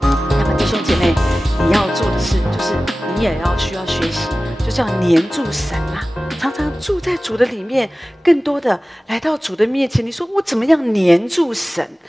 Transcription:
Already playing: C#3 F3 C4 D#4
0.02 C#3 D#6, kick, closed hi-hat, tambourine
0.17 closed hi-hat
0.30 C#3 D#4 F4 G#4 C5, kick, closed hi-hat, tambourine
0.45 C#2, closed hi-hat
0.59 G#1, snare, closed hi-hat, tambourine
0.74 snare, closed hi-hat
0.88 D#1, snare, open hi-hat, tambourine
1.02 E1 G#4 C5, snare, closed hi-hat
1.16 F1 C3 F3 G#3 D#4 F4 G#4 C5, kick, closed hi-hat, crash, tambourine
1.31 closed hi-hat, tambourine
1.45 kick, closed hi-hat, tambourine
1.59 F1 D#4 F4 G#4 C5
1.74 snare, clap, closed hi-hat, tambourine
1.88 D#4 F4 G#4 C5, tambourine
2.02 A#1, kick, closed hi-hat, tambourine
2.31 kick, closed hi-hat, tambourine
2.46 G#1
2.59 D#4 F4 G#4 C5, closed hi-hat, tambourine
2.74 F1
2.88 snare, clap, closed hi-hat, tambourine
3.02 D#4 F4 G#4 C5
3.16 E1, closed hi-hat, tambourine
3.45 F1 D#4 F4 G#4 C5, kick, closed hi-hat, tambourine
3.59 closed hi-hat, tambourine
3.73 closed hi-hat, tambourine
3.87 F1 D#4 F4 G#4 C5
4.02 G#1, snare, clap, closed hi-hat, tambourine
4.16 D#4 F4 G#4 C5, tambourine
4.31 A#1, kick, closed hi-hat, tambourine
4.45 tambourine
4.59 G#1, kick, closed hi-hat, tambourine
4.87 A#1 D#4 F4 G#4 C5, closed hi-hat, tambourine
5.16 snare, clap, closed hi-hat, tambourine
5.30 D#4 F4 G#4 C5
5.45 D2, closed hi-hat, tambourine
5.59 kick, tambourine
5.73 D#2 F4 F#4 A#4 C5, kick, closed hi-hat, tambourine
5.87 closed hi-hat, tambourine
6.01 kick, closed hi-hat, tambourine
6.16 D#2 F4 F#4 A#4 C5
6.31 snare, clap, closed hi-hat, tambourine
6.45 F4 F#4 A#4 C5, tambourine
6.59 D#2, kick, closed hi-hat, tambourine
6.74 tambourine
6.88 kick, closed hi-hat, tambourine
7.02 C2
7.16 F4 F#4 A#4 C5, closed hi-hat, tambourine
7.31 A#1
7.45 snare, clap, closed hi-hat, tambourine
7.59 F4 F#4 A#4 C5
7.73 D2, closed hi-hat, tambourine
7.87 tambourine
8.02 D#2 F4 F#4 A#4 C5, kick, closed hi-hat, tambourine
8.30 closed hi-hat, tambourine
8.45 D#2 F4 F#4 A#4 C5
8.59 D#2, snare, clap, closed hi-hat, tambourine
8.73 F4 F#4 A#4 C5
8.88 F#2, kick, closed hi-hat, tambourine
9.02 closed hi-hat, tambourine
9.17 D#2, kick, closed hi-hat, tambourine
9.44 F#2 F4 F#4 A#4 C5, closed hi-hat, tambourine
9.73 snare, clap, closed hi-hat, tambourine
9.88 D#3 F4 F#4 A#4 C5
10.02 closed hi-hat, tambourine
10.16 D2, kick, tambourine

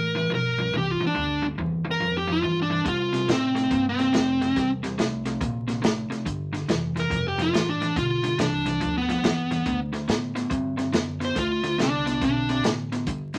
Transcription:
Already playing: A1 G2 E3 A#4
0.15 G2 E3
0.30 B1 G2 F3
0.35 A#4
0.58 G2 F3
0.73 C2 G2 E3
0.78 G4
0.91 F4
1.00 G2 E3, muted upright bass stroke
1.07 D4
1.15 D2 G2 D3
1.42 G2 D3
1.58 E2 G2 E3
1.85 G2 E3
1.91 A#4
2.00 F2 G2 F3
2.18 G4
2.27 G2 F3
2.32 F4
2.42 G2 E3
2.62 D4
2.70 G2 E3
2.85 C3 G3 F4, kick, closed hi-hat
3.13 C3 G3, snare, closed hi-hat
3.28 A2 C3 A3 C4, snare, closed hi-hat
3.55 C3 A3, snare, closed hi-hat
3.71 G2 C3 A#3, kick, closed hi-hat
3.89 C4
3.98 C3 A#3, snare, closed hi-hat
4.13 F2 C3 A3, snare, closed hi-hat
4.41 C3 A3, snare, closed hi-hat
4.56 E2 C3 G3, kick, snare, closed hi-hat
4.83 C3 G3, snare, closed hi-hat
4.98 C2 C3 A3, snare, closed hi-hat
5.25 C3 A3, snare, closed hi-hat
5.41 A#1 C3 A#3, kick, closed hi-hat
5.68 C3 A#3, snare, closed hi-hat
5.82 A1 C3 A3, snare, closed hi-hat
6.10 C3 A3, muted upright bass stroke, snare, closed hi-hat
6.25 G1 G2 D3, kick, closed hi-hat
6.53 G2 D3, snare, closed hi-hat
6.68 F1 G2 E3, snare, closed hi-hat
6.96 G2 E3, snare, closed hi-hat
7.00 A#4
7.10 F1 G2 F3, kick, snare, closed hi-hat
7.28 G4
7.38 G2 F3, snare, closed hi-hat
7.42 F4
7.53 A1 G2 E3, snare, closed hi-hat
7.70 D4
7.81 G2 E3, snare, closed hi-hat
7.96 B1 G2 D3 F4, kick, closed hi-hat
8.23 G2 D3, snare, closed hi-hat
8.38 C2 G2 E3 D4, snare, closed hi-hat
8.66 G2 E3, snare, closed hi-hat
8.80 D2 G2 F3, kick, closed hi-hat
8.98 B3
9.09 G2 F3, snare, closed hi-hat
9.23 E2 G2 E3, snare, closed hi-hat
9.51 G2 E3, snare, closed hi-hat
9.66 D2 D3 A3, kick, closed hi-hat
9.93 D3 A3, snare, closed hi-hat
10.08 A2 D3 B3, snare, closed hi-hat
10.35 D3 B3, snare, closed hi-hat
10.50 G2 D3 C4, kick, closed hi-hat
10.77 D3 C4, snare, closed hi-hat
10.93 F#2 D3 B3, snare, closed hi-hat
11.20 D3 B3, snare, closed hi-hat
11.25 C5
11.35 D2 D3 A3 F4, kick, snare, closed hi-hat
11.64 D3 A3, snare, closed hi-hat
11.78 C2 D3 B3, snare, closed hi-hat
11.83 D4
12.06 D3 B3, snare, closed hi-hat
12.21 B1 D3 C4 D4, kick, snare, closed hi-hat
12.49 D3 C4, snare, closed hi-hat
12.64 A1 D3 B3, snare, closed hi-hat
12.92 D3 B3, snare, closed hi-hat
13.07 G1 G2 D3, kick, closed hi-hat
13.34 G2 D3, snare, closed hi-hat

